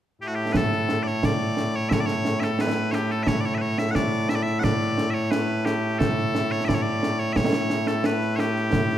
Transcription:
0.22 8.97 A2 medium
0.22 8.97 A3 medium
0.22 8.97 E4 medium
0.22 0.27 G4 medium
0.27 0.35 F#4 medium
0.35 0.53 G4 medium
0.53 0.57 B4 medium
0.53 concert bass drum medium
0.53 snare loud
0.57 1.03 A4 medium
0.72 snare soft
0.89 snare medium
1.03 1.07 D5 medium
1.03 snare soft
1.07 1.25 C#5 medium
1.23 1.76 D5 medium
1.23 concert bass drum medium
1.23 snare loud
1.57 snare medium
1.76 1.89 C#5 loud
1.89 2.00 C#5 loud
1.89 1.93 E5 loud
1.89 concert bass drum medium
1.89 snare medium
2.00 2.06 D5 medium
2.06 2.40 C#5 loud
2.06 snare medium
2.25 snare medium
2.40 2.61 A4 medium
2.40 2.44 E5 medium
2.40 snare medium
2.59 2.92 B4 medium
2.59 snare medium
2.76 snare soft
2.92 3.12 G4 medium
2.92 2.95 C#5 medium
2.92 snare medium
3.11 3.23 A4 medium
3.11 snare soft
3.23 3.28 E5 loud
3.23 concert bass drum medium
3.23 snare medium
3.28 3.41 C#5 loud
3.41 3.45 D5 medium
3.41 snare soft
3.45 3.55 C#5 medium
3.55 3.62 B4 medium
3.55 3.58 E5 medium
3.62 3.78 C#5 loud
3.78 3.91 E5 medium
3.78 snare medium
3.91 3.95 F#5 loud
3.95 4.29 D5 loud
3.95 concert bass drum medium
3.95 snare medium
4.12 snare soft
4.29 4.35 E5 loud
4.29 snare medium
4.35 4.43 D5 medium
4.43 4.59 E5 loud
4.43 snare soft
4.59 4.64 F#5 loud
4.64 5.10 D5 loud
4.64 concert bass drum medium
4.64 snare medium
4.81 snare soft
4.98 snare medium
5.10 5.31 C#5 medium
5.10 5.14 E5 medium
5.31 5.65 B4 medium
5.31 snare loud
5.65 5.99 G4 medium
5.65 snare medium
5.99 6.51 A4 loud
5.99 concert bass drum medium
5.99 snare medium
6.18 snare soft
6.35 snare medium
6.51 6.65 C#5 medium
6.51 snare soft
6.65 6.74 D5 medium
6.65 6.68 E5 medium
6.69 concert bass drum medium
6.69 snare loud
6.74 6.82 C#5 medium
6.82 7.19 D5 medium
7.03 snare medium
7.19 7.33 C#5 medium
7.33 7.87 C#5 loud
7.33 7.36 E5 loud
7.33 concert bass drum medium
7.33 snare loud
7.53 snare medium
7.70 snare medium
7.87 8.05 A4 medium
7.87 snare medium
8.04 8.36 B4 medium
8.04 snare loud
8.21 snare soft
8.36 8.97 G4 medium
8.36 8.40 C#5 medium
8.36 snare medium
8.56 snare soft
8.73 concert bass drum medium
8.73 snare loud
8.90 snare soft

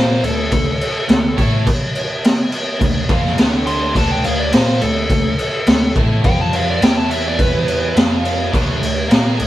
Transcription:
0.00 0.21 A#2 loud
0.00 0.22 A#3 loud
0.00 0.22 F4 loud
0.00 0.22 A#4 loud
0.00 0.23 C5 medium
0.23 0.50 D2 medium
0.23 0.46 D3 medium
0.23 0.46 A3 medium
0.23 1.35 A4 medium
0.23 crash medium
0.52 0.79 D2 medium
0.52 0.75 D3 medium
0.52 0.75 A3 medium
0.52 kick medium
0.52 crash medium
0.81 crash medium
1.09 1.36 D2 medium
1.09 1.32 D3 medium
1.09 1.32 A3 medium
1.09 snare loud
1.09 crash medium
1.37 1.65 A2 medium
1.37 1.65 A3 medium
1.37 1.65 E4 medium
1.37 1.66 A4 medium
1.37 kick medium
1.37 crash medium
1.67 kick loud
1.67 crash medium
1.95 crash medium
2.24 snare medium
2.24 crash medium
2.52 crash medium
2.79 3.08 D2 medium
2.79 3.03 D3 medium
2.79 3.03 A3 medium
2.79 kick medium
2.79 crash medium
3.09 3.36 F2 medium
3.09 3.37 F3 medium
3.09 3.37 C4 loud
3.09 3.38 F4 loud
3.09 kick loud
3.09 crash medium
3.25 snare soft
3.38 3.91 D2 medium
3.38 3.94 D3 medium
3.38 3.95 A3 loud
3.38 3.95 D4 medium
3.38 snare medium
3.38 crash medium
3.67 3.95 C6 loud
3.67 crash medium
3.95 4.23 D2 medium
3.95 4.23 D3 medium
3.95 4.23 A3 medium
3.95 4.24 D4 loud
3.95 4.10 A5 loud
3.95 kick medium
3.95 crash medium
4.11 4.25 G5 medium
4.24 4.51 D2 medium
4.24 4.47 D3 medium
4.24 4.48 A3 medium
4.24 4.39 F5 medium
4.24 crash medium
4.39 4.54 D5 medium
4.52 4.80 A#2 loud
4.52 4.80 A#3 loud
4.52 4.80 F4 medium
4.52 4.81 A#4 loud
4.52 4.81 C5 medium
4.52 snare loud
4.52 crash medium
4.81 5.08 D2 medium
4.81 5.04 D3 medium
4.81 5.05 A3 medium
4.81 5.92 A4 loud
4.81 crash medium
5.10 5.36 D2 medium
5.10 5.33 D3 medium
5.10 5.34 A3 medium
5.10 kick loud
5.10 crash medium
5.39 crash medium
5.67 5.94 D2 medium
5.67 5.90 D3 medium
5.67 5.90 A3 medium
5.67 snare loud
5.67 crash medium
5.96 6.22 A2 loud
5.96 6.25 A3 medium
5.96 6.25 E4 medium
5.96 6.24 A4 medium
5.96 kick loud
5.96 crash medium
6.24 6.78 F2 medium
6.24 6.80 F3 medium
6.24 6.81 C4 loud
6.24 6.81 F4 loud
6.24 6.39 G5 loud
6.24 kick loud
6.24 crash medium
6.41 6.54 A5 medium
6.53 6.68 F5 loud
6.53 crash medium
6.70 6.82 D5 loud
6.81 7.92 E2 loud
6.81 7.94 E3 loud
6.81 7.95 B3 loud
6.81 7.95 E4 loud
6.81 6.97 G5 loud
6.81 snare loud
6.81 crash medium
6.97 7.10 A5 medium
7.10 7.24 E5 medium
7.10 crash medium
7.28 7.40 D5 loud
7.39 7.95 B4 loud
7.39 kick loud
7.39 crash medium
7.68 crash medium
7.96 8.49 F2 medium
7.96 8.51 F3 medium
7.96 8.52 C4 medium
7.96 8.52 F4 loud
7.96 snare loud
7.96 crash medium
8.25 crash medium
8.52 8.80 D2 medium
8.52 8.78 D3 loud
8.52 8.78 A3 medium
8.52 8.80 D4 loud
8.52 kick loud
8.52 crash medium
8.79 9.08 D2 medium
8.79 9.03 D3 medium
8.79 9.03 A3 medium
8.79 crash medium
9.08 9.36 A#2 loud
9.08 9.36 A#3 loud
9.08 9.36 F4 loud
9.08 9.37 A#4 loud
9.08 snare loud
9.08 crash medium
9.37 9.46 D2 medium
9.37 9.46 D3 medium
9.37 9.46 A3 medium
9.37 crash medium

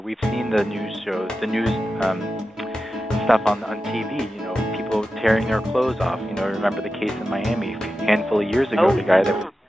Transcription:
0.22 0.94 A2 medium
0.22 0.94 E3 medium
0.22 0.77 A3 medium
0.22 0.76 C#4 medium
0.22 0.75 E4 medium
0.22 cajon bass loud
0.58 cajon slap medium
0.75 0.93 A3 soft
0.75 0.93 C#4 soft
0.75 0.93 E4 soft
0.94 muted nylon-string guitar stroke medium
0.94 cajon slap soft
1.12 1.48 A3 soft
1.12 1.48 C#4 soft
1.12 1.47 E4 medium
1.30 cajon slap medium
1.48 1.66 A3 soft
1.48 1.66 C#4 soft
1.48 1.66 E4 medium
1.66 2.38 A2 medium
1.66 2.39 E3 medium
1.66 2.21 A3 medium
1.66 2.21 C#4 medium
1.66 2.20 E4 medium
1.66 cajon bass loud
2.02 cajon slap loud
2.20 2.38 A3 soft
2.20 2.38 C#4 soft
2.20 2.38 E4 soft
2.20 cajon slap soft
2.39 muted nylon-string guitar stroke medium
2.57 2.93 A3 soft
2.57 2.92 C#4 soft
2.57 2.92 E4 medium
2.75 cajon bass medium
2.75 cajon slap medium
2.93 3.11 A3 soft
2.93 3.11 C#4 soft
2.93 3.10 E4 medium
3.10 3.29 A2 medium
3.10 3.29 E3 medium
3.10 3.29 A3 medium
3.10 3.29 C#4 medium
3.10 3.29 E4 medium
3.10 cajon bass loud
3.29 3.47 A3 soft
3.29 3.47 C#4 medium
3.29 3.47 E4 medium
3.29 cajon slap soft
3.47 muted nylon-string guitar stroke medium
3.47 cajon slap loud
3.66 3.84 A3 soft
3.66 3.83 C#4 soft
3.66 3.83 E4 medium
3.84 4.01 A2 medium
3.84 4.01 E3 medium
3.84 4.02 A3 medium
3.84 4.01 C#4 medium
3.84 4.01 E4 medium
4.02 4.19 A3 soft
4.02 4.19 C#4 medium
4.02 4.19 E4 medium
4.19 muted nylon-string guitar stroke medium
4.19 cajon slap medium
4.39 4.56 A3 soft
4.39 4.56 C#4 soft
4.39 4.56 E4 medium
4.56 4.74 A2 medium
4.56 4.74 E3 medium
4.56 4.74 A3 medium
4.56 4.74 C#4 medium
4.56 4.74 E4 medium
4.56 cajon bass medium
4.75 4.93 A3 soft
4.75 4.92 C#4 soft
4.75 4.92 E4 medium
4.92 muted nylon-string guitar stroke medium
4.92 cajon slap medium
5.03 cajon slap medium
5.11 5.28 A3 soft
5.11 5.28 C#4 soft
5.11 5.28 E4 soft
5.28 5.46 A2 medium
5.28 5.46 E3 medium
5.28 5.46 A3 medium
5.28 5.46 C#4 medium
5.28 5.44 E4 medium
5.28 cajon bass medium
5.40 cajon bass medium
5.46 5.64 A3 soft
5.46 5.64 C#4 soft
5.46 5.64 E4 medium
5.52 cajon bass medium
5.64 5.82 D4 medium
5.64 muted nylon-string guitar stroke medium
5.64 cajon bass medium
5.82 6.01 A3 soft
5.82 6.00 C#4 medium
5.82 5.99 E4 soft
5.88 cajon bass medium
6.00 6.18 E2 medium
6.00 7.44 E2 medium
6.00 6.18 A2 medium
6.00 6.18 D3 medium
6.00 6.37 E3 soft
6.00 6.18 A3 medium
6.00 8.38 A3 soft
6.00 6.18 B3 medium
6.00 6.19 B3 soft
6.00 6.54 E4 medium
6.00 6.18 E4 medium
6.00 cajon bass medium
6.19 6.36 D3 soft
6.19 6.36 A3 soft
6.19 6.36 B3 soft
6.19 7.44 B3 soft
6.19 6.36 E4 soft
6.19 cajon slap soft
6.37 6.54 D3 soft
6.37 7.47 E3 soft
6.37 6.54 A3 soft
6.37 6.54 B3 soft
6.37 6.54 E4 soft
6.37 cajon slap medium
6.54 6.72 D3 soft
6.54 6.73 A3 soft
6.54 6.73 B3 soft
6.54 6.72 E4 soft
6.54 6.71 F#4 medium
6.72 7.07 E4 medium
6.72 muted nylon-string guitar stroke soft
6.91 7.43 B2 medium
7.08 7.25 F#4 medium
7.08 cajon slap medium
7.26 7.45 D3 soft
7.26 7.45 A3 soft
7.26 7.45 B3 soft
7.26 7.61 E4 medium
7.26 7.45 E4 soft
7.44 7.63 E2 medium
7.44 8.54 E2 medium
7.44 7.63 A2 medium
7.44 7.63 D3 medium
7.44 7.63 A3 medium
7.44 7.62 B3 medium
7.44 7.99 D4 medium
7.44 7.62 E4 medium
7.44 cajon bass medium
7.63 7.80 D3 soft
7.63 7.81 A3 soft
7.63 7.81 B3 soft
7.63 7.98 E4 medium
7.63 7.81 E4 soft
7.63 cajon slap soft
7.81 7.99 D3 soft
7.81 8.91 E3 medium
7.81 7.99 A3 soft
7.81 7.99 B3 soft
7.81 7.98 E4 soft
7.81 cajon slap medium
7.99 8.17 D3 soft
7.99 8.17 A3 soft
7.99 8.17 B3 soft
7.99 8.54 E4 medium
7.99 8.17 E4 soft
8.16 8.88 D4 medium
8.16 muted nylon-string guitar stroke soft
8.16 cajon slap soft
8.35 8.88 B2 medium
8.53 8.72 F#2 medium
8.53 cajon bass medium
8.53 cajon slap medium
8.72 8.90 G#2 medium
8.72 8.90 D3 soft
8.72 8.90 A3 soft
8.72 8.90 B3 soft
8.72 8.89 E4 soft
8.88 9.44 A2 medium
8.88 9.07 A2 medium
8.88 9.08 E3 medium
8.88 9.08 A3 medium
8.88 9.08 C#4 medium
8.88 9.07 E4 medium
8.88 9.44 F#4 medium
8.88 cajon bass medium
9.08 9.26 A3 soft
9.08 9.44 C#4 soft
9.08 9.26 C#4 soft
9.08 9.26 E4 soft
9.24 9.44 A3 medium
9.24 9.41 G#4 medium
9.24 muted nylon-string guitar stroke soft
9.24 cajon slap medium
9.41 9.44 B4 loud

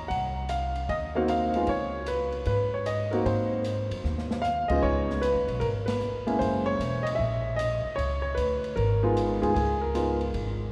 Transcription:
0.08 0.85 C2 medium
0.08 0.46 F#5 medium
0.08 kick soft
0.08 ride medium
0.49 0.91 F5 medium
0.49 hi-hat pedal soft
0.49 ride medium
0.75 ride soft
0.89 1.64 D#2 medium
0.89 0.95 D#5 medium
0.89 kick soft
0.89 ride soft
1.15 1.52 A#3 medium
1.15 1.53 C4 medium
1.15 1.53 D#4 medium
1.15 1.53 F#4 medium
1.15 1.21 F5 medium
1.28 1.70 F5 medium
1.28 hi-hat pedal soft
1.28 ride medium
1.54 1.67 G#3 medium
1.54 1.68 B3 medium
1.54 1.68 D#4 medium
1.54 1.68 F4 medium
1.54 ride soft
1.67 2.43 C#2 medium
1.67 2.05 C#5 medium
1.67 kick soft
1.67 ride medium
2.06 2.44 B4 medium
2.06 hi-hat pedal soft
2.06 ride medium
2.32 ride soft
2.45 3.22 G#2 medium
2.45 2.74 B4 medium
2.45 kick soft
2.45 ride medium
2.74 2.87 C#5 medium
2.86 3.11 D#5 medium
2.86 hi-hat pedal soft
2.86 ride medium
3.11 3.63 A#3 medium
3.11 3.63 C4 medium
3.11 3.63 D#4 medium
3.11 3.63 F#4 medium
3.11 3.26 A#4 medium
3.11 ride soft
3.25 3.87 G#2 medium
3.25 4.40 C5 medium
3.25 kick soft
3.25 ride medium
3.64 hi-hat pedal soft
3.64 ride medium
3.91 4.04 F#2 medium
3.91 ride medium
4.04 4.66 D#2 medium
4.04 snare soft
4.18 snare soft
4.31 snare medium
4.42 4.67 F5 loud
4.42 snare soft
4.42 hi-hat pedal medium
4.68 5.20 C#3 medium
4.68 5.20 G#3 medium
4.68 5.20 B3 medium
4.68 5.20 D#4 medium
4.68 5.20 F4 medium
4.68 4.83 D#5 medium
4.68 muted upright bass stroke soft
4.68 kick medium
4.68 crash medium
4.83 5.32 C#2 medium
4.83 5.23 C#5 loud
4.83 kick soft
5.10 snare medium
5.21 5.63 B4 medium
5.21 hi-hat pedal medium
5.21 ride medium
5.34 5.47 D#2 medium
5.48 5.61 B1 medium
5.48 ride soft
5.60 6.36 G#1 medium
5.60 5.66 A#4 medium
5.60 kick soft
5.60 ride medium
5.86 6.36 B4 medium
5.86 snare medium
5.86 ride medium
6.00 hi-hat pedal medium
6.27 6.77 G#3 medium
6.27 6.77 A#3 medium
6.27 6.77 C#4 medium
6.27 6.77 E4 medium
6.27 ride soft
6.39 6.77 F#1 medium
6.39 6.67 C5 medium
6.39 kick soft
6.39 ride medium
6.66 7.07 C#5 loud
6.79 7.16 E1 medium
6.79 hi-hat pedal medium
6.79 ride medium
7.03 7.08 D#5 medium
7.03 ride medium
7.15 7.81 A#1 medium
7.15 7.54 E5 medium
7.15 kick soft
7.56 7.98 D#5 medium
7.56 hi-hat pedal medium
7.56 ride medium
7.85 muted upright bass stroke soft
7.96 8.35 C#2 medium
7.96 8.21 C#5 medium
7.96 kick soft
7.96 ride medium
8.22 8.35 C#5 medium
8.35 8.74 D2 medium
8.35 8.73 B4 medium
8.35 hi-hat pedal medium
8.35 ride medium
8.64 ride soft
8.76 9.38 G#1 medium
8.76 9.13 A#4 medium
8.76 kick soft
8.76 ride medium
9.03 9.40 G#3 medium
9.03 9.40 B3 medium
9.03 9.40 D#4 medium
9.03 9.40 F4 medium
9.17 hi-hat pedal medium
9.17 ride medium
9.42 9.54 D2 medium
9.42 9.54 G#3 medium
9.42 9.54 B3 medium
9.42 9.54 D#4 medium
9.42 9.54 F4 medium
9.42 9.53 G#4 medium
9.42 ride soft
9.54 10.30 C#2 medium
9.54 9.79 G#4 medium
9.54 kick soft
9.54 ride medium
9.81 10.30 A#4 medium
9.95 10.18 G#3 medium
9.95 10.19 B3 medium
9.95 10.19 D#4 medium
9.95 10.19 F4 medium
9.95 hi-hat pedal medium
9.95 ride medium
10.21 ride soft
10.34 10.71 G#1 medium
10.34 kick soft
10.34 ride medium

